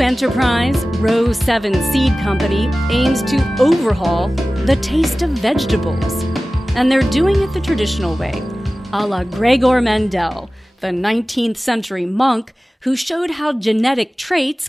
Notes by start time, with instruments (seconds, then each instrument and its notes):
Already playing: upright piano G3 A#3 C4 E4
0.09 open hi-hat
0.27 fingered electric bass G1, upright piano G3 A#3 C4 E4
0.41 fingered electric bass F1, upright piano F3 A3 C4 E4, kick, closed hi-hat
0.74 fingered electric bass E1, upright piano F3 A3 C4 E4, kick, closed hi-hat
0.93 closed hi-hat
1.08 snare, closed hi-hat
1.26 kick
1.41 kick, closed hi-hat
1.72 fingered electric bass D2, upright piano F3 A3 C4 D4, muted trumpet A5, kick, closed hi-hat
2.07 muted trumpet G5, kick, closed hi-hat
2.39 upright piano F3 A3 C4 D4, muted trumpet A5, snare, closed hi-hat
2.72 muted trumpet F5, open hi-hat
2.92 fingered electric bass C2
3.05 fingered electric bass A1, upright piano G3 A3 C4 E4, muted trumpet G5, closed hi-hat
3.23 muted trumpet A5
3.38 fingered electric bass G1, muted trumpet G5, kick, closed hi-hat
3.57 closed hi-hat
3.72 snare, closed hi-hat
3.90 kick
4.04 fingered electric bass C2, upright piano G3 A#3 C4 E4, closed hi-hat
4.38 upright piano G3 A#3 C4 E4, closed hi-hat
4.56 snare
4.71 kick, closed hi-hat
5.04 snare, closed hi-hat
5.36 closed hi-hat
5.54 fingered electric bass G1, upright piano G3 A#3 C4 E4
5.69 fingered electric bass F1, upright piano F3 A3 C4 E4, kick, closed hi-hat
6.02 fingered electric bass E1, upright piano F3 A3 C4 E4, kick, closed hi-hat
6.21 closed hi-hat
6.36 snare, closed hi-hat
6.54 kick
6.68 kick, closed hi-hat
7.01 fingered electric bass D2, upright piano F3 A3 C4 D4, kick, closed hi-hat
7.34 kick, closed hi-hat
7.67 upright piano F3 A3 C4 D4, snare, closed hi-hat
8.00 open hi-hat
8.19 fingered electric bass C2
8.32 fingered electric bass A1, upright piano G3 A3 C4 E4, closed hi-hat
8.65 fingered electric bass G1, kick, closed hi-hat
8.85 closed hi-hat
8.99 snare, closed hi-hat
9.17 kick
9.32 fingered electric bass C2, upright piano G3 A#3 C4 E4, closed hi-hat
9.65 upright piano G3 A#3 C4 E4, closed hi-hat
9.98 kick, closed hi-hat
10.31 snare, closed hi-hat
10.64 open hi-hat
10.82 fingered electric bass C2, upright piano G3 A#3 C4 E4
10.96 fingered electric bass F1, upright piano F3 A3 C4 E4, kick, closed hi-hat
11.29 fingered electric bass E1, upright piano F3 A3 C4 E4, closed hi-hat
11.48 closed hi-hat
11.64 closed hi-hat
11.96 snare, closed hi-hat
12.15 snare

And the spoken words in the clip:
enterprise, Row 7 Seed Company, aims to overhaul the taste of vegetables. And they're doing it the traditional way a la Gregor Mendel, the 19th century monk who showed how genetic traits